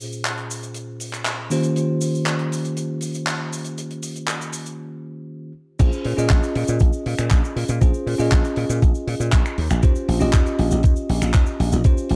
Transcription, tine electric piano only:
0.00 1.48 A#2 medium
0.00 1.48 C#4 medium
0.00 1.48 F4 medium
0.00 1.49 G#4 medium
0.00 1.49 C5 medium
1.50 5.51 D#3 medium
1.50 5.51 A#3 medium
1.50 5.51 C#4 medium
1.50 5.52 F4 medium
1.50 5.52 G4 medium
1.50 5.52 C5 medium
5.79 6.14 C#4 medium
5.79 6.14 F4 medium
5.79 6.15 G#4 medium
5.79 6.15 C5 medium
6.17 7.78 C#4 medium
6.17 7.78 F4 medium
6.17 7.79 G#4 medium
6.17 7.79 D#5 loud
7.81 8.16 C#4 medium
7.81 8.16 F4 medium
7.81 8.17 G#4 medium
7.81 8.17 C5 medium
8.18 9.56 C#4 medium
8.18 9.56 F4 medium
8.18 9.57 G#4 medium
8.18 9.57 D#5 loud
9.83 10.18 C#4 medium
9.83 10.18 F4 medium
9.83 10.18 G4 medium
9.83 10.18 C5 medium
10.20 11.81 C#4 medium
10.20 11.82 F4 medium
10.20 11.82 G4 medium
10.20 11.82 D#5 loud
11.85 12.15 C#4 medium
11.85 12.15 F4 medium
11.85 12.15 G4 medium
11.85 12.15 C5 medium

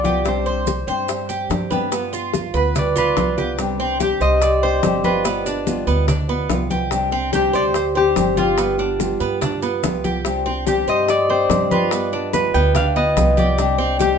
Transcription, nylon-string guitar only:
0.04 0.25 B3 medium
0.04 0.24 F4 medium
0.24 0.65 C3 medium
0.24 0.66 G3 medium
0.24 0.66 C4 medium
0.24 0.66 D4 medium
0.24 0.66 G4 medium
0.66 muted nylon-string guitar stroke medium
0.87 1.07 G3 medium
0.87 1.08 C4 medium
0.87 1.08 D4 medium
0.87 1.08 G4 medium
1.09 1.49 G3 medium
1.09 1.50 C4 medium
1.09 1.50 D4 medium
1.09 1.51 G4 medium
1.50 1.70 G3 soft
1.50 1.71 C4 medium
1.50 1.70 D4 medium
1.50 1.70 G4 medium
1.71 1.90 G3 medium
1.71 1.90 C4 medium
1.71 1.91 D4 medium
1.71 1.91 G4 medium
1.91 2.32 G3 medium
1.91 2.33 B3 medium
1.91 2.34 F4 medium
2.34 muted nylon-string guitar stroke medium
2.54 2.75 B3 medium
2.54 2.74 F4 medium
2.75 3.15 G3 medium
2.75 3.16 B3 medium
2.75 3.17 F4 medium
3.16 3.37 G3 soft
3.16 3.37 B3 medium
3.16 3.36 F4 medium
3.37 3.59 B3 medium
3.37 3.57 F4 medium
3.58 3.78 C3 medium
3.58 3.79 G3 medium
3.58 3.79 C4 medium
3.58 3.79 D4 medium
3.58 3.77 G4 medium
3.79 4.00 C4 soft
3.79 4.00 D4 soft
3.79 3.99 G4 medium
3.99 4.41 C3 medium
3.99 4.41 G3 medium
3.99 4.41 C4 medium
3.99 4.41 D4 medium
3.99 4.42 G4 medium
4.42 muted nylon-string guitar stroke medium
4.62 4.83 C4 soft
4.62 4.83 D4 medium
4.62 4.82 G4 medium
4.83 5.03 C3 medium
4.83 5.04 G3 medium
4.83 5.04 C4 medium
4.83 5.04 D4 medium
4.83 5.02 G4 medium
5.03 5.24 C4 soft
5.03 5.24 D4 soft
5.03 5.24 G4 soft
5.24 5.44 G3 medium
5.24 5.45 B3 medium
5.24 5.44 F4 medium
5.45 5.66 B3 soft
5.45 5.65 F4 medium
5.66 6.06 G3 medium
5.66 6.07 B3 medium
5.66 6.08 F4 medium
6.07 muted nylon-string guitar stroke medium
6.28 6.49 B3 soft
6.28 6.49 F4 medium
6.49 6.69 G3 medium
6.49 6.70 B3 medium
6.49 6.68 F4 medium
6.70 6.91 B3 soft
6.70 6.90 F4 medium
6.91 7.11 C3 medium
6.91 7.12 G3 medium
6.91 7.12 C4 medium
6.91 7.11 D4 medium
6.91 7.10 G4 medium
7.11 7.32 C4 soft
7.11 7.33 D4 medium
7.11 7.32 G4 medium
7.33 7.73 C3 medium
7.33 7.73 G3 medium
7.33 7.73 C4 medium
7.33 7.74 D4 medium
7.33 7.74 G4 medium
7.74 muted nylon-string guitar stroke medium
7.95 8.16 C4 soft
7.95 8.16 D4 medium
7.95 8.15 G4 medium
8.16 8.36 C3 medium
8.16 8.37 G3 medium
8.16 8.37 C4 medium
8.16 8.37 D4 medium
8.16 8.36 G4 medium
8.37 8.57 C4 soft
8.37 8.58 D4 soft
8.37 8.57 G4 medium
8.58 8.78 G3 medium
8.58 8.79 B3 medium
8.58 8.77 F4 medium
8.79 8.99 B3 soft
8.79 8.99 F4 medium
8.99 9.40 G3 medium
8.99 9.41 B3 medium
8.99 9.41 F4 medium
9.41 muted nylon-string guitar stroke medium
9.62 9.83 B3 soft
9.62 9.82 F4 medium
9.83 10.03 G3 medium
9.83 10.04 B3 medium
9.83 10.03 F4 medium
10.04 10.25 B3 soft
10.04 10.24 F4 medium
10.24 10.45 C3 medium
10.24 10.45 G3 medium
10.24 10.45 C4 medium
10.24 10.46 D4 medium
10.24 10.44 G4 medium
10.46 10.66 C4 soft
10.46 10.66 D4 medium
10.46 10.66 G4 medium
10.66 11.07 C3 medium
10.66 11.08 G3 medium
10.66 11.08 C4 medium
10.66 11.08 D4 medium
10.66 11.08 G4 medium
11.08 muted nylon-string guitar stroke medium
11.28 11.49 C4 soft
11.28 11.50 D4 soft
11.28 11.49 G4 medium
11.49 11.69 C3 medium
11.49 11.70 G3 medium
11.49 11.70 C4 medium
11.49 11.70 D4 medium
11.49 11.68 G4 medium
11.70 11.90 C4 soft
11.70 11.91 D4 soft
11.70 11.90 G4 medium
11.91 12.11 G3 medium
11.91 12.12 B3 medium
11.91 12.11 F4 medium
12.12 12.33 B3 soft
12.12 12.32 F4 medium
12.32 12.74 G3 medium
12.32 12.74 B3 medium
12.32 12.75 F4 medium
12.75 muted nylon-string guitar stroke medium
12.96 13.15 B3 soft
12.96 13.16 F4 medium
13.16 13.36 G3 medium
13.16 13.37 B3 medium
13.16 13.36 F4 medium
13.37 13.58 B3 soft
13.37 13.57 F4 medium
13.58 13.78 C3 medium
13.58 13.78 G3 medium
13.58 13.79 C4 medium
13.58 13.78 D4 medium
13.58 13.77 G4 medium
13.78 14.00 C4 soft
13.78 13.99 D4 soft
13.78 13.99 G4 medium
14.00 14.18 C3 medium
14.00 14.18 G3 medium
14.00 14.18 C4 medium
14.00 14.18 D4 medium
14.00 14.18 G4 medium

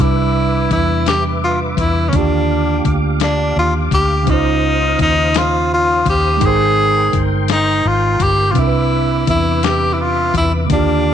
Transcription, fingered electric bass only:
0.00 0.66 C2 medium
0.71 1.74 E2 medium
1.78 2.10 E2 medium
2.14 2.81 D#2 loud
2.86 3.52 D2 medium
3.56 3.88 D#2 medium
3.92 4.24 D2 medium
4.28 4.95 C#2 loud
5.00 6.02 D#2 medium
6.06 6.38 D#2 medium
6.42 7.09 G#1 loud
7.14 7.81 G1 medium
7.85 8.17 G#1 medium
8.20 8.56 G1 medium
8.56 9.23 C2 loud
9.28 10.31 E2 medium
10.34 10.67 E2 medium
10.70 11.13 D#2 loud

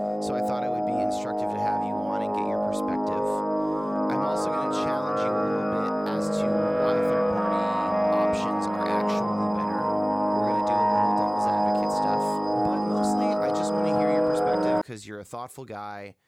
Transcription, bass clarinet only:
0.00 1.31 D#3 loud
3.75 4.86 C#3 medium
4.85 4.94 E3 medium
4.93 6.13 D#3 loud
6.12 7.33 E3 loud
7.31 7.92 F#3 loud
7.91 8.51 G#3 loud
8.52 9.68 F#3 medium
13.34 14.54 E3 medium
14.53 14.81 F#3 loud

